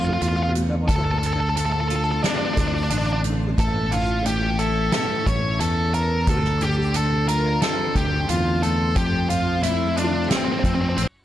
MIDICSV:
0, 0, Header, 1, 6, 480
1, 0, Start_track
1, 0, Key_signature, -1, "minor"
1, 0, Tempo, 672646
1, 632, Time_signature, 4, 2, 24, 8
1, 7904, End_track
2, 0, Start_track
2, 0, Title_t, "String section"
2, 0, Program_c, 0, 48
2, 622, Note_on_c, 0, 77, 66
2, 623, Note_on_c, 0, 84, 75
2, 624, Note_on_c, 0, 74, 66
2, 624, Note_on_c, 0, 81, 70
2, 2532, Note_off_c, 0, 77, 0
2, 2533, Note_off_c, 0, 74, 0
2, 2533, Note_off_c, 0, 84, 0
2, 2548, Note_on_c, 0, 73, 70
2, 2550, Note_on_c, 0, 76, 66
2, 2550, Note_on_c, 0, 85, 79
2, 4452, Note_off_c, 0, 73, 0
2, 4453, Note_off_c, 0, 85, 0
2, 4454, Note_off_c, 0, 76, 0
2, 4471, Note_on_c, 0, 84, 85
2, 4472, Note_on_c, 0, 74, 70
2, 6371, Note_off_c, 0, 74, 0
2, 6400, Note_on_c, 0, 72, 69
2, 7904, Note_off_c, 0, 72, 0
2, 7904, Note_off_c, 0, 81, 0
2, 7904, Note_off_c, 0, 84, 0
2, 7904, End_track
3, 0, Start_track
3, 0, Title_t, "Lead electric guitar"
3, 0, Program_c, 1, 29
3, 37, Note_on_c, 1, 65, 55
3, 91, Note_off_c, 1, 65, 0
3, 95, Note_on_c, 1, 65, 64
3, 149, Note_off_c, 1, 65, 0
3, 156, Note_on_c, 1, 65, 58
3, 201, Note_off_c, 1, 65, 0
3, 204, Note_on_c, 1, 65, 59
3, 257, Note_off_c, 1, 65, 0
3, 260, Note_on_c, 1, 65, 53
3, 303, Note_off_c, 1, 65, 0
3, 306, Note_on_c, 1, 65, 59
3, 359, Note_off_c, 1, 65, 0
3, 627, Note_on_c, 1, 69, 100
3, 681, Note_off_c, 1, 69, 0
3, 683, Note_on_c, 1, 69, 73
3, 739, Note_off_c, 1, 69, 0
3, 746, Note_on_c, 1, 69, 87
3, 792, Note_off_c, 1, 69, 0
3, 794, Note_on_c, 1, 69, 70
3, 843, Note_off_c, 1, 69, 0
3, 846, Note_on_c, 1, 69, 83
3, 900, Note_off_c, 1, 69, 0
3, 903, Note_on_c, 1, 69, 76
3, 948, Note_off_c, 1, 69, 0
3, 950, Note_on_c, 1, 69, 94
3, 998, Note_off_c, 1, 69, 0
3, 1001, Note_on_c, 1, 69, 81
3, 1056, Note_off_c, 1, 69, 0
3, 1067, Note_on_c, 1, 69, 92
3, 1114, Note_off_c, 1, 69, 0
3, 1116, Note_on_c, 1, 69, 78
3, 1172, Note_off_c, 1, 69, 0
3, 1182, Note_on_c, 1, 69, 93
3, 1227, Note_off_c, 1, 69, 0
3, 1230, Note_on_c, 1, 69, 71
3, 1285, Note_off_c, 1, 69, 0
3, 1288, Note_on_c, 1, 69, 88
3, 1340, Note_off_c, 1, 69, 0
3, 1343, Note_on_c, 1, 69, 73
3, 1393, Note_off_c, 1, 69, 0
3, 1396, Note_on_c, 1, 69, 87
3, 1451, Note_off_c, 1, 69, 0
3, 1455, Note_on_c, 1, 69, 69
3, 1506, Note_off_c, 1, 69, 0
3, 1509, Note_on_c, 1, 69, 77
3, 1564, Note_off_c, 1, 69, 0
3, 1591, Note_on_c, 1, 62, 75
3, 1640, Note_off_c, 1, 62, 0
3, 1643, Note_on_c, 1, 62, 57
3, 1695, Note_off_c, 1, 62, 0
3, 1698, Note_on_c, 1, 62, 70
3, 1746, Note_off_c, 1, 62, 0
3, 1749, Note_on_c, 1, 62, 64
3, 1802, Note_off_c, 1, 62, 0
3, 1808, Note_on_c, 1, 62, 70
3, 1856, Note_off_c, 1, 62, 0
3, 1859, Note_on_c, 1, 62, 63
3, 1908, Note_off_c, 1, 62, 0
3, 1911, Note_on_c, 1, 62, 70
3, 1956, Note_off_c, 1, 62, 0
3, 1959, Note_on_c, 1, 62, 68
3, 2012, Note_off_c, 1, 62, 0
3, 2022, Note_on_c, 1, 62, 78
3, 2070, Note_off_c, 1, 62, 0
3, 2073, Note_on_c, 1, 62, 60
3, 2125, Note_off_c, 1, 62, 0
3, 2128, Note_on_c, 1, 62, 68
3, 2182, Note_off_c, 1, 62, 0
3, 2186, Note_on_c, 1, 62, 55
3, 2229, Note_off_c, 1, 62, 0
3, 2231, Note_on_c, 1, 62, 68
3, 2285, Note_off_c, 1, 62, 0
3, 2565, Note_on_c, 1, 69, 95
3, 2801, Note_on_c, 1, 65, 82
3, 2808, Note_off_c, 1, 69, 0
3, 3022, Note_off_c, 1, 65, 0
3, 3044, Note_on_c, 1, 67, 100
3, 3274, Note_on_c, 1, 69, 93
3, 3287, Note_off_c, 1, 67, 0
3, 3508, Note_off_c, 1, 69, 0
3, 3516, Note_on_c, 1, 69, 89
3, 3756, Note_on_c, 1, 73, 90
3, 3764, Note_off_c, 1, 69, 0
3, 3979, Note_off_c, 1, 73, 0
3, 3999, Note_on_c, 1, 69, 83
3, 4240, Note_off_c, 1, 69, 0
3, 4243, Note_on_c, 1, 70, 94
3, 4486, Note_off_c, 1, 70, 0
3, 4489, Note_on_c, 1, 69, 105
3, 4723, Note_on_c, 1, 67, 82
3, 4729, Note_off_c, 1, 69, 0
3, 4966, Note_off_c, 1, 67, 0
3, 4968, Note_on_c, 1, 69, 91
3, 5195, Note_off_c, 1, 69, 0
3, 5198, Note_on_c, 1, 70, 89
3, 5435, Note_off_c, 1, 70, 0
3, 5438, Note_on_c, 1, 69, 93
3, 5682, Note_on_c, 1, 67, 82
3, 5683, Note_off_c, 1, 69, 0
3, 5917, Note_off_c, 1, 67, 0
3, 5920, Note_on_c, 1, 65, 79
3, 6140, Note_off_c, 1, 65, 0
3, 6156, Note_on_c, 1, 69, 84
3, 6393, Note_on_c, 1, 67, 96
3, 6401, Note_off_c, 1, 69, 0
3, 6630, Note_off_c, 1, 67, 0
3, 6632, Note_on_c, 1, 65, 78
3, 6870, Note_off_c, 1, 65, 0
3, 6873, Note_on_c, 1, 64, 87
3, 7108, Note_on_c, 1, 62, 83
3, 7118, Note_off_c, 1, 64, 0
3, 7345, Note_off_c, 1, 62, 0
3, 7348, Note_on_c, 1, 60, 74
3, 7395, Note_off_c, 1, 60, 0
3, 7398, Note_on_c, 1, 60, 52
3, 7451, Note_off_c, 1, 60, 0
3, 7456, Note_on_c, 1, 60, 64
3, 7506, Note_off_c, 1, 60, 0
3, 7509, Note_on_c, 1, 60, 58
3, 7557, Note_off_c, 1, 60, 0
3, 7560, Note_on_c, 1, 60, 63
3, 7602, Note_off_c, 1, 60, 0
3, 7605, Note_on_c, 1, 60, 61
3, 7658, Note_off_c, 1, 60, 0
3, 7669, Note_on_c, 1, 60, 68
3, 7714, Note_off_c, 1, 60, 0
3, 7717, Note_on_c, 1, 60, 56
3, 7770, Note_off_c, 1, 60, 0
3, 7773, Note_on_c, 1, 60, 68
3, 7826, Note_off_c, 1, 60, 0
3, 7826, Note_on_c, 1, 72, 76
3, 7831, Note_on_c, 1, 60, 54
3, 7869, Note_off_c, 1, 60, 0
3, 7872, Note_on_c, 1, 60, 66
3, 7882, Note_off_c, 1, 72, 0
3, 7904, Note_off_c, 1, 60, 0
3, 7904, End_track
4, 0, Start_track
4, 0, Title_t, "Clean electric guitar"
4, 0, Program_c, 2, 27
4, 0, Note_on_c, 2, 53, 64
4, 0, Note_on_c, 2, 57, 56
4, 0, Note_on_c, 2, 60, 66
4, 0, Note_on_c, 2, 65, 71
4, 150, Note_off_c, 2, 53, 0
4, 396, Note_off_c, 2, 57, 0
4, 399, Note_on_c, 2, 57, 59
4, 634, Note_off_c, 2, 60, 0
4, 634, Note_off_c, 2, 65, 0
4, 637, Note_on_c, 2, 50, 66
4, 865, Note_off_c, 2, 50, 0
4, 874, Note_on_c, 2, 50, 65
4, 1112, Note_off_c, 2, 57, 0
4, 1115, Note_on_c, 2, 57, 61
4, 1359, Note_on_c, 2, 65, 69
4, 1597, Note_on_c, 2, 60, 61
4, 1833, Note_off_c, 2, 57, 0
4, 1836, Note_on_c, 2, 57, 60
4, 2064, Note_off_c, 2, 50, 0
4, 2072, Note_on_c, 2, 50, 53
4, 2310, Note_off_c, 2, 57, 0
4, 2313, Note_on_c, 2, 57, 62
4, 2554, Note_off_c, 2, 50, 0
4, 2555, Note_on_c, 2, 45, 69
4, 2557, Note_off_c, 2, 60, 0
4, 2558, Note_off_c, 2, 65, 0
4, 2795, Note_on_c, 2, 52, 64
4, 3028, Note_off_c, 2, 57, 0
4, 3031, Note_on_c, 2, 57, 67
4, 3278, Note_on_c, 2, 64, 70
4, 3518, Note_on_c, 2, 61, 64
4, 3756, Note_off_c, 2, 45, 0
4, 3986, Note_off_c, 2, 52, 0
4, 3995, Note_on_c, 2, 52, 57
4, 4471, Note_off_c, 2, 52, 0
4, 4474, Note_on_c, 2, 50, 69
4, 4476, Note_off_c, 2, 61, 0
4, 4477, Note_off_c, 2, 64, 0
4, 4711, Note_off_c, 2, 50, 0
4, 4719, Note_on_c, 2, 50, 69
4, 5199, Note_on_c, 2, 65, 67
4, 5440, Note_on_c, 2, 60, 64
4, 5529, Note_off_c, 2, 57, 0
4, 5681, Note_on_c, 2, 57, 59
4, 5915, Note_off_c, 2, 50, 0
4, 5923, Note_on_c, 2, 50, 61
4, 6160, Note_off_c, 2, 57, 0
4, 6163, Note_on_c, 2, 57, 63
4, 6394, Note_off_c, 2, 50, 0
4, 6397, Note_on_c, 2, 53, 77
4, 6630, Note_off_c, 2, 53, 0
4, 6638, Note_on_c, 2, 53, 74
4, 6874, Note_off_c, 2, 57, 0
4, 6877, Note_on_c, 2, 57, 76
4, 7115, Note_off_c, 2, 65, 0
4, 7117, Note_on_c, 2, 65, 74
4, 7349, Note_off_c, 2, 60, 0
4, 7352, Note_on_c, 2, 60, 65
4, 7587, Note_off_c, 2, 57, 0
4, 7596, Note_on_c, 2, 57, 57
4, 7825, Note_off_c, 2, 53, 0
4, 7833, Note_on_c, 2, 53, 62
4, 7904, Note_off_c, 2, 53, 0
4, 7904, Note_off_c, 2, 57, 0
4, 7904, Note_off_c, 2, 60, 0
4, 7904, Note_off_c, 2, 65, 0
4, 7904, End_track
5, 0, Start_track
5, 0, Title_t, "Fingered electric bass"
5, 0, Program_c, 3, 33
5, 0, Note_on_c, 3, 41, 80
5, 135, Note_off_c, 3, 41, 0
5, 155, Note_on_c, 3, 40, 90
5, 631, Note_off_c, 3, 40, 0
5, 631, Note_on_c, 3, 38, 90
5, 1566, Note_off_c, 3, 38, 0
5, 1837, Note_on_c, 3, 38, 91
5, 2062, Note_off_c, 3, 38, 0
5, 2075, Note_on_c, 3, 33, 93
5, 2527, Note_off_c, 3, 33, 0
5, 2554, Note_on_c, 3, 33, 91
5, 3487, Note_off_c, 3, 33, 0
5, 3757, Note_on_c, 3, 33, 90
5, 3982, Note_off_c, 3, 33, 0
5, 4000, Note_on_c, 3, 40, 89
5, 4478, Note_off_c, 3, 40, 0
5, 4478, Note_on_c, 3, 38, 93
5, 5407, Note_off_c, 3, 38, 0
5, 5675, Note_on_c, 3, 38, 93
5, 5899, Note_off_c, 3, 38, 0
5, 5920, Note_on_c, 3, 40, 84
5, 6393, Note_off_c, 3, 40, 0
5, 6393, Note_on_c, 3, 41, 97
5, 7321, Note_off_c, 3, 41, 0
5, 7591, Note_on_c, 3, 41, 101
5, 7814, Note_off_c, 3, 41, 0
5, 7825, Note_on_c, 3, 33, 87
5, 7904, Note_off_c, 3, 33, 0
5, 7904, End_track
6, 0, Start_track
6, 0, Title_t, "Drums"
6, 153, Note_on_c, 9, 42, 76
6, 225, Note_off_c, 9, 42, 0
6, 394, Note_on_c, 9, 42, 60
6, 465, Note_off_c, 9, 42, 0
6, 633, Note_on_c, 9, 36, 100
6, 634, Note_on_c, 9, 42, 83
6, 705, Note_off_c, 9, 36, 0
6, 706, Note_off_c, 9, 42, 0
6, 877, Note_on_c, 9, 42, 65
6, 948, Note_off_c, 9, 42, 0
6, 1119, Note_on_c, 9, 42, 88
6, 1190, Note_off_c, 9, 42, 0
6, 1357, Note_on_c, 9, 42, 63
6, 1428, Note_off_c, 9, 42, 0
6, 1598, Note_on_c, 9, 38, 93
6, 1598, Note_on_c, 9, 42, 85
6, 1669, Note_off_c, 9, 38, 0
6, 1669, Note_off_c, 9, 42, 0
6, 1834, Note_on_c, 9, 42, 68
6, 1835, Note_on_c, 9, 36, 69
6, 1905, Note_off_c, 9, 42, 0
6, 1907, Note_off_c, 9, 36, 0
6, 2072, Note_on_c, 9, 42, 98
6, 2143, Note_off_c, 9, 42, 0
6, 2312, Note_on_c, 9, 42, 65
6, 2383, Note_off_c, 9, 42, 0
6, 2555, Note_on_c, 9, 36, 102
6, 2555, Note_on_c, 9, 42, 98
6, 2626, Note_off_c, 9, 36, 0
6, 2626, Note_off_c, 9, 42, 0
6, 2796, Note_on_c, 9, 42, 62
6, 2868, Note_off_c, 9, 42, 0
6, 3037, Note_on_c, 9, 42, 93
6, 3108, Note_off_c, 9, 42, 0
6, 3274, Note_on_c, 9, 42, 57
6, 3346, Note_off_c, 9, 42, 0
6, 3512, Note_on_c, 9, 38, 89
6, 3512, Note_on_c, 9, 42, 83
6, 3583, Note_off_c, 9, 38, 0
6, 3583, Note_off_c, 9, 42, 0
6, 3757, Note_on_c, 9, 36, 75
6, 3759, Note_on_c, 9, 42, 62
6, 3828, Note_off_c, 9, 36, 0
6, 3831, Note_off_c, 9, 42, 0
6, 3998, Note_on_c, 9, 42, 83
6, 4070, Note_off_c, 9, 42, 0
6, 4237, Note_on_c, 9, 42, 60
6, 4309, Note_off_c, 9, 42, 0
6, 4475, Note_on_c, 9, 42, 85
6, 4477, Note_on_c, 9, 36, 96
6, 4546, Note_off_c, 9, 42, 0
6, 4548, Note_off_c, 9, 36, 0
6, 4598, Note_on_c, 9, 38, 31
6, 4669, Note_off_c, 9, 38, 0
6, 4715, Note_on_c, 9, 42, 56
6, 4787, Note_off_c, 9, 42, 0
6, 4953, Note_on_c, 9, 42, 88
6, 5024, Note_off_c, 9, 42, 0
6, 5198, Note_on_c, 9, 42, 66
6, 5270, Note_off_c, 9, 42, 0
6, 5436, Note_on_c, 9, 38, 88
6, 5436, Note_on_c, 9, 42, 82
6, 5508, Note_off_c, 9, 38, 0
6, 5508, Note_off_c, 9, 42, 0
6, 5676, Note_on_c, 9, 36, 75
6, 5677, Note_on_c, 9, 42, 71
6, 5747, Note_off_c, 9, 36, 0
6, 5748, Note_off_c, 9, 42, 0
6, 5914, Note_on_c, 9, 42, 96
6, 5985, Note_off_c, 9, 42, 0
6, 6158, Note_on_c, 9, 42, 70
6, 6230, Note_off_c, 9, 42, 0
6, 6392, Note_on_c, 9, 42, 91
6, 6394, Note_on_c, 9, 36, 101
6, 6464, Note_off_c, 9, 42, 0
6, 6466, Note_off_c, 9, 36, 0
6, 6637, Note_on_c, 9, 42, 67
6, 6708, Note_off_c, 9, 42, 0
6, 6874, Note_on_c, 9, 42, 101
6, 6946, Note_off_c, 9, 42, 0
6, 7117, Note_on_c, 9, 42, 66
6, 7188, Note_off_c, 9, 42, 0
6, 7354, Note_on_c, 9, 38, 89
6, 7354, Note_on_c, 9, 42, 83
6, 7426, Note_off_c, 9, 38, 0
6, 7426, Note_off_c, 9, 42, 0
6, 7591, Note_on_c, 9, 36, 70
6, 7596, Note_on_c, 9, 42, 59
6, 7662, Note_off_c, 9, 36, 0
6, 7668, Note_off_c, 9, 42, 0
6, 7832, Note_on_c, 9, 42, 83
6, 7904, Note_off_c, 9, 42, 0
6, 7904, End_track
0, 0, End_of_file